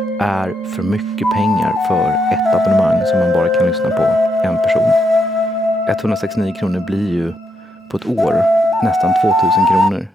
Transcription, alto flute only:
1.24 B5
1.31 A5
1.77 F#5
2.46 E5
2.91 E5
3.01 C5
3.91 E5
4.30 E5
8.18 E5
8.24 F#5
8.31 E5
8.73 A5
8.80 F#5
9.31 A5

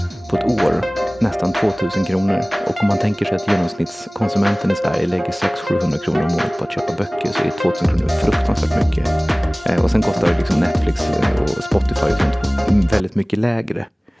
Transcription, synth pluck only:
0.83 C5
0.97 C5
1.79 C5
1.93 C5
2.76 F5
4.70 C5
4.84 C5
5.67 C5
6.15 G4
7.60 C5

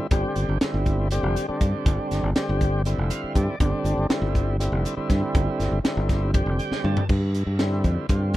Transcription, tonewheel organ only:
0.11 D3 G3 C4 G4
0.61 D3 G3 C4 E4
1.11 D3 G3 C4 G4
1.48 D3 G3 C4 D4
2.35 D3 G3 C4 G4
2.85 D3 G3 C4 E4
3.10 F5
3.36 D5
3.60 D3 G3 C4 D4
4.09 D3 G3 C4 E4
4.60 D3 G3 C4 E4
4.96 D3 G3 C4 E4
5.84 D3 G3 C4 E4
6.34 D3 G3 C4 G4
6.59 G5
6.84 A5
7.60 D3 G3 C4 E4
8.09 D3 G3 C4 F4

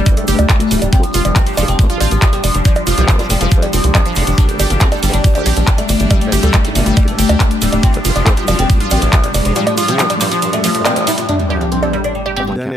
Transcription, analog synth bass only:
0.28 G1
0.39 D2
0.71 D1
0.82 D1
1.14 F1
1.25 F1
1.57 F1
1.68 F1
2.01 A1
2.11 A1
2.44 F1
2.54 F1
2.87 F1
2.98 C2
3.30 F1
3.41 F1
3.73 F1
3.84 C2
4.16 F1
4.27 F1
4.60 G1
4.70 G1
5.03 G1
5.13 G1
5.46 A#1
5.57 A#1
5.89 G1
6.00 G1
6.32 G1
6.43 D2
6.75 G1
6.86 G1
7.18 G1
7.29 D2
7.62 D1
7.72 D1
8.05 F1
8.16 F1
8.48 F1
8.59 F1
8.91 A1
9.02 A1
9.34 F1
9.45 F1

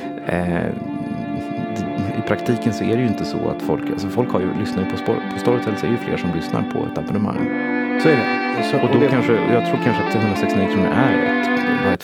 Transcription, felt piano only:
0.02 D2
0.24 A2
0.43 F3
0.64 A3
0.84 D4
1.04 A3
1.25 D4
1.45 A3
1.66 F3
1.84 D2
2.05 A2
2.24 F3
2.43 A3
2.64 D4
2.83 A3
3.03 D4
3.23 A3
3.43 F3
3.62 D2
3.81 D3
4.00 G3
4.20 B3
4.40 D4
4.58 B3
4.80 D4
5.00 B3
5.22 G3
5.43 D2
5.66 D3
5.87 G3
6.09 B3
6.30 D4
6.51 B3
6.74 D4
6.94 B3
7.16 G3
7.36 D2
7.53 F4
7.68 D4
7.83 F4
7.98 E4
8.13 F4
8.29 D4
8.45 F4
8.59 D4
8.74 C4
8.89 D4
9.05 F4
9.20 D2
9.36 D4
9.50 A3
9.63 F4
9.80 E4
9.92 F4
10.09 D4
10.23 F4
10.37 D4
10.51 C4
10.67 D4
10.82 F4
10.95 D2
11.10 G4
11.25 D4
11.41 G4
11.53 F4
11.70 G4
11.84 D4

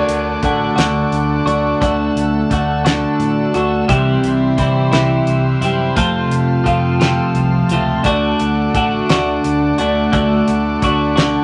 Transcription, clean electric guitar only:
Already playing: D3 A3 D4 F#4
0.43 D3 A3 D4 F#4
0.76 D3 A3 D4 F#4
1.46 A3 D4 F#4
1.81 D3 A3 D4 F#4
2.50 D3 A3 D4 F#4
2.85 D3 A3 D4 F#4
3.54 A3 D4 F#4
3.88 C3 E3 G3 C4 E4
4.57 E3 G3 C4 E4
4.92 C3 E3 G3 C4 E4
5.61 G3 C4 E4
5.95 F2 C3 F3 A3 C4 F4
6.64 F3 A3 C4 F4
7.00 F2 C3 F3 A3 C4 F4
7.71 F3 A3 C4 F4
8.03 D3 A3 D4 F#4
8.75 D3 A3 D4 F#4
9.09 D3 A3 D4 F#4
9.78 A3 D4 F#4
10.12 D3 A3 D4 F#4
10.82 D3 A3 D4 F#4
11.16 D3 A3 D4 F#4

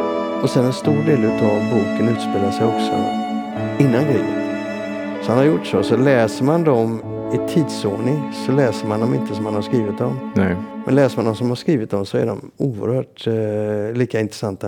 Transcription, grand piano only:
Already playing: A2 B3 E4 G#4
0.84 A2
1.27 C#4 E4 A4
2.62 C#4 E4 A4
3.56 A2
4.07 D4 E4 G#4
5.76 D4 E4 G#4
7.03 A2
7.10 A3
7.17 C#4
7.23 E4
7.31 A4
7.38 E5

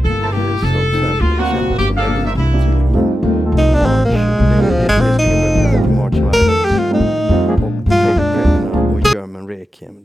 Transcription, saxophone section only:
0.04 A4
0.33 G4
0.63 A4
1.20 F4
1.38 F#4
1.78 G4
1.97 A4
2.38 E4

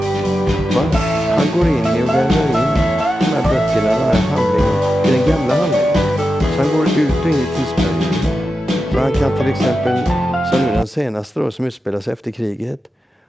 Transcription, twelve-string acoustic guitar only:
0.02 G3 D4 G4 B4
0.48 G3 D4 G4 B4
0.70 D4 G4 B4
0.92 A2 E3 A3 C#4 E4 A4
1.39 A3 C#4 E4 A4
1.84 A2 E3 A3 C#4 E4 A4
2.30 A3 C#4 E4 A4
2.54 A3 C#4 E4 A4
2.77 A2 E3 A3 C#4 E4 A4
3.21 A3 C#4 E4 A4
3.45 A3 C#4 E4 A4
3.68 A2 E3 A3 C#4 E4 A4
4.13 A3 C#4 E4 A4
4.36 A3 C#4 E4 A4
4.60 G2 D3 G3 B3 D4 G4
5.04 G3 B3 D4 G4
5.27 G3 B3 D4 G4
5.50 G2 D3 G3 B3 D4 G4
5.95 G3 B3 D4 G4
6.19 G3 B3 D4 G4
6.42 E3 B3 E4 G#4
6.86 E3 B3 E4 G#4
7.10 B3 E4 G#4
7.32 E3 B3 E4 G#4
7.77 E3 B3 E4 G#4
8.01 B3 E4 G#4
8.23 A3 C#4 E4 B4
8.70 A3 C#4 E4 B4
8.91 C#4 E4 B4
9.15 A3 D4 G4 B4
9.61 G3 A3 D4 G4 B4
9.84 D4 G4 B4
10.06 F3 A3 C4 G4 C5
10.52 F3 A3 C4 G4 C5
10.75 A3 G4 C5

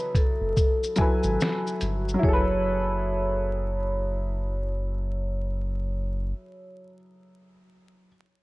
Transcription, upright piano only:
Already playing: F#3 E4 G#4 A4 B4
0.96 F#3 E4 A4 G#5
1.01 B4
2.14 F#3
2.19 E4
2.24 G#4
2.28 A4
2.33 B4

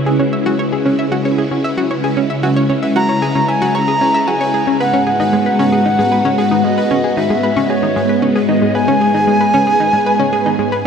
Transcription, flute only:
2.96 A#5
3.49 G#5
3.75 A#5
4.27 G#5
4.80 F#5
5.07 F#5
6.64 D#5
7.17 E5
7.70 C#5
8.49 D#5
8.75 G#5

